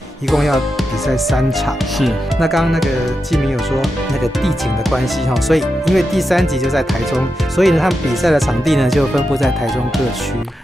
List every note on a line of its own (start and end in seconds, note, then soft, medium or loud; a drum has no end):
0.28 0.46 G#1 loud
0.28 0.44 C4 medium
0.28 0.44 D#4 medium
0.28 0.44 G#4 loud
0.28 kick loud
0.28 closed hi-hat medium
0.28 crash loud
0.52 0.71 G#1 loud
0.52 0.77 C4 medium
0.52 0.77 D#4 medium
0.52 0.77 G#4 medium
0.52 1.05 C5 loud
0.52 closed hi-hat medium
0.79 0.97 G#1 loud
0.79 kick loud
0.79 snare loud
0.79 closed hi-hat medium
0.92 1.15 C4 medium
0.92 1.15 D#4 medium
0.92 1.15 G#4 medium
1.03 1.22 G#1 loud
1.03 1.27 D5 loud
1.03 closed hi-hat medium
1.28 1.47 G#1 loud
1.28 1.45 C4 medium
1.28 1.45 D#4 medium
1.28 1.45 G#4 medium
1.28 1.55 D#5 loud
1.28 kick loud
1.28 closed hi-hat medium
1.54 1.73 G#1 loud
1.54 1.79 C4 medium
1.54 1.79 D#4 medium
1.54 1.79 G#4 medium
1.54 1.81 F5 loud
1.54 closed hi-hat medium
1.79 1.98 G#1 loud
1.79 2.32 D5 loud
1.79 kick loud
1.79 snare loud
1.79 closed hi-hat medium
1.93 2.06 C4 medium
1.93 2.06 D#4 medium
1.93 2.06 G#4 medium
2.06 2.42 G1 loud
2.06 2.47 D4 medium
2.06 2.47 G4 medium
2.06 2.47 B4 medium
2.06 closed hi-hat medium
2.30 2.57 E5 loud
2.30 kick loud
2.30 closed hi-hat medium
2.55 2.75 G1 loud
2.55 2.80 D4 medium
2.55 2.80 G4 medium
2.55 4.05 B4 loud
2.55 2.80 B4 medium
2.55 closed hi-hat medium
2.82 3.00 G1 loud
2.82 kick loud
2.82 snare loud
2.82 closed hi-hat medium
2.95 3.19 D4 medium
2.95 3.19 G4 medium
2.95 3.19 B4 medium
3.08 3.26 G1 loud
3.08 closed hi-hat medium
3.33 3.51 G1 loud
3.33 3.49 D4 medium
3.33 3.49 G4 medium
3.33 3.49 D5 loud
3.33 kick loud
3.33 closed hi-hat medium
3.59 3.76 G1 loud
3.59 3.82 D4 loud
3.59 3.82 G4 medium
3.59 3.82 B4 loud
3.59 closed hi-hat medium
3.84 4.02 G1 loud
3.84 kick loud
3.84 snare loud
3.84 closed hi-hat medium
3.97 4.20 D4 medium
3.97 4.20 G4 medium
3.97 4.20 B4 loud
4.09 4.27 G1 loud
4.09 closed hi-hat medium
4.35 4.53 C2 loud
4.35 4.51 D4 medium
4.35 4.51 E4 medium
4.35 4.51 C5 loud
4.35 kick loud
4.35 closed hi-hat medium
4.59 4.78 C2 loud
4.59 4.84 D4 medium
4.59 4.84 E4 medium
4.59 4.84 C5 medium
4.59 5.12 G5 loud
4.59 closed hi-hat medium
4.86 5.04 C2 loud
4.86 kick loud
4.86 snare loud
4.86 closed hi-hat medium
4.99 5.22 D4 medium
4.99 5.22 E4 medium
4.99 5.22 C5 medium
5.10 5.29 C2 loud
5.10 5.63 E5 loud
5.10 closed hi-hat medium
5.36 5.54 C2 loud
5.36 5.52 D4 medium
5.36 5.52 E4 medium
5.36 5.52 A4 medium
5.36 kick loud
5.36 closed hi-hat medium
5.61 5.80 C2 loud
5.61 5.85 D4 medium
5.61 5.85 E4 medium
5.61 5.85 C5 medium
5.61 6.40 D5 loud
5.61 closed hi-hat medium
5.87 6.05 C2 loud
5.87 kick loud
5.87 snare loud
5.87 closed hi-hat medium
6.00 6.24 D4 medium
6.00 6.24 E4 medium
6.00 6.24 C5 medium
6.13 6.31 C2 loud
6.13 closed hi-hat medium
6.37 6.56 F1 loud
6.37 6.54 F4 medium
6.37 6.54 A4 medium
6.37 6.85 C5 medium
6.37 6.54 C5 medium
6.37 kick loud
6.37 closed hi-hat medium
6.64 6.82 F1 loud
6.64 6.87 F4 medium
6.64 6.87 A4 medium
6.64 6.87 C5 medium
6.64 closed hi-hat medium
6.89 7.07 F1 loud
6.89 kick loud
6.89 snare loud
6.89 closed hi-hat medium
7.02 7.25 F4 medium
7.02 7.25 A4 medium
7.02 7.25 C5 loud
7.15 7.32 F1 loud
7.15 closed hi-hat medium
7.40 7.58 F1 loud
7.40 7.56 F4 medium
7.40 7.56 A4 medium
7.40 7.56 C5 loud
7.40 kick loud
7.40 closed hi-hat medium
7.65 7.83 F1 loud
7.65 7.89 F4 medium
7.65 7.89 A4 medium
7.65 7.89 C5 loud
7.65 closed hi-hat medium
7.91 8.09 F1 loud
7.91 kick loud
7.91 snare loud
7.91 closed hi-hat medium
8.04 8.27 F4 medium
8.04 8.27 A4 medium
8.04 8.27 C5 loud
8.16 8.34 F1 loud
8.16 open hi-hat medium
8.42 8.59 G#1 loud
8.42 8.57 D#4 medium
8.42 8.57 G#4 medium
8.42 8.57 C5 loud
8.42 kick loud
8.42 closed hi-hat medium
8.66 8.85 G#1 loud
8.66 8.91 D#4 medium
8.66 8.91 G#4 medium
8.66 8.91 C5 medium
8.66 9.19 D#5 medium
8.66 closed hi-hat medium
8.92 9.11 G#1 loud
8.92 kick loud
8.92 snare loud
8.92 closed hi-hat medium
9.05 9.29 D#4 medium
9.05 9.29 G#4 medium
9.05 9.29 D#5 medium
9.17 9.36 G#1 loud
9.17 9.41 F5 loud
9.17 closed hi-hat medium
9.42 9.61 G#1 loud
9.42 9.59 D#4 medium
9.42 9.59 G#4 medium
9.42 9.59 C5 medium
9.42 9.69 G5 loud
9.42 kick loud
9.42 closed hi-hat medium
9.67 9.87 G#1 loud
9.67 9.92 D#4 medium
9.67 9.92 G#4 medium
9.67 9.92 C5 medium
9.67 9.73 G#5 loud
9.67 closed hi-hat medium
9.93 10.12 G#1 loud
9.93 10.43 F5 medium
9.93 kick loud
9.93 snare loud
9.93 closed hi-hat medium
10.07 10.20 D#4 medium
10.07 10.20 G#4 medium
10.07 10.20 C5 medium
10.20 10.43 G1 loud
10.20 10.43 D4 medium
10.20 10.43 G4 medium
10.20 10.43 B4 medium
10.20 closed hi-hat medium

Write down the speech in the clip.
一共要比赛三场，是。那刚刚那个季明有说那个地景的关系哈，所以因为第三集就在台中，所以呢，他们比赛的场地呢就分布在台中各区。